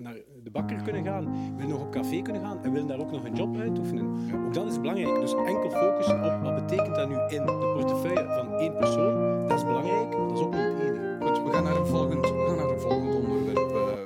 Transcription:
0.58 3.28 G#2 soft
0.92 2.26 D#3 soft
1.26 1.94 C4 soft
1.61 2.94 G#4 soft
1.95 2.63 C4 soft
2.30 2.98 D#4 soft
2.65 3.30 C4 soft
2.99 3.32 D#4 soft
3.33 6.03 A#2 soft
3.67 4.99 F3 soft
4.00 4.67 A#3 soft
4.33 5.68 F4 soft
4.69 5.37 A#3 soft
5.03 5.72 D4 soft
5.03 5.75 C5 medium
5.38 6.05 A#3 soft
5.38 5.54 A#5 soft
5.55 5.71 D#5 soft
5.73 6.06 D4 soft
5.73 6.06 D5 soft
5.73 6.05 F5 soft
6.07 8.78 G#2 soft
6.07 6.74 D#5 medium
6.42 7.43 D#3 soft
6.76 8.10 G#3 soft
6.76 7.48 D#5 medium
7.44 8.78 D#3 soft
7.48 8.16 C5 medium
7.78 8.78 C4 soft
8.17 8.82 D#5 medium
8.46 8.80 G#3 soft
8.80 11.49 A#2 medium
8.80 9.50 D5 medium
9.15 10.16 F3 soft
9.49 10.82 D4 soft
9.49 9.84 A#4 medium
9.85 10.55 A#4 medium
10.18 11.50 F3 soft
10.52 11.51 F4 soft
10.52 10.98 G#4 medium
10.98 11.17 G4 medium
11.21 11.54 D4 soft
11.21 11.53 A#4 medium
11.54 13.96 F2 soft
11.54 12.23 C5 medium
11.89 12.89 C3 soft
12.23 13.55 G#3 soft
12.23 12.93 C5 medium
12.91 13.96 C3 soft
12.91 13.61 G#4 medium
13.24 13.96 C4 soft
13.57 13.96 C5 medium

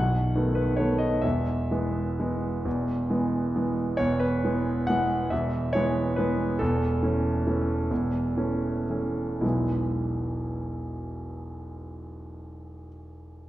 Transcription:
0.00 0.34 B0 soft
0.00 0.33 B1 soft
0.00 0.56 F#5 medium
0.35 0.75 D#3 soft
0.35 0.75 A3 soft
0.35 0.75 B3 soft
0.55 0.78 B4 soft
0.77 1.20 D#3 soft
0.77 1.20 A3 soft
0.77 1.21 B3 soft
0.77 1.00 C#5 medium
0.98 1.22 D#5 soft
1.22 1.70 E1 soft
1.22 1.70 E2 soft
1.22 3.76 E5 medium
1.71 2.15 E3 soft
1.71 2.15 G#3 soft
1.71 2.16 B3 soft
2.19 2.61 E3 soft
2.19 2.61 G#3 soft
2.19 2.62 B3 soft
2.65 3.08 E1 soft
2.65 3.08 E2 soft
3.10 3.51 E3 soft
3.10 3.51 G#3 soft
3.10 3.51 B3 soft
3.56 3.95 E3 soft
3.56 3.95 G#3 soft
3.56 3.96 B3 soft
3.97 4.42 E1 soft
3.97 4.41 E2 soft
3.97 4.20 C#5 medium
4.20 4.87 B4 medium
4.44 4.85 E3 soft
4.44 4.85 G#3 soft
4.44 4.85 B3 soft
4.87 5.28 E3 soft
4.87 5.28 G#3 soft
4.87 5.28 B3 soft
4.87 5.31 F#5 medium
5.30 5.73 E1 soft
5.30 5.73 E2 soft
5.30 5.73 E5 medium
5.73 6.15 E3 soft
5.73 6.15 G#3 soft
5.73 6.15 B3 soft
5.73 6.18 C#5 medium
6.16 6.57 E3 soft
6.16 6.57 G#3 soft
6.16 6.57 B3 soft
6.16 6.60 B4 medium
6.59 7.02 E1 soft
6.59 7.01 E2 soft
6.59 9.42 A4 medium
7.03 7.42 E3 soft
7.03 7.42 A3 soft
7.03 7.43 C#4 soft
7.47 7.86 E3 soft
7.47 7.86 A3 soft
7.47 7.87 C#4 soft
7.91 8.36 E1 soft
7.91 8.36 E2 soft
8.37 8.85 E3 soft
8.37 8.85 A3 soft
8.37 8.85 C#4 soft
8.90 9.39 E3 soft
8.90 9.40 A3 soft
8.90 9.40 C#4 soft
9.41 12.86 E1 soft
9.41 12.87 B1 soft
9.41 12.87 E3 soft
9.41 12.88 G#3 soft
9.41 12.88 B3 soft
9.41 12.86 E4 soft

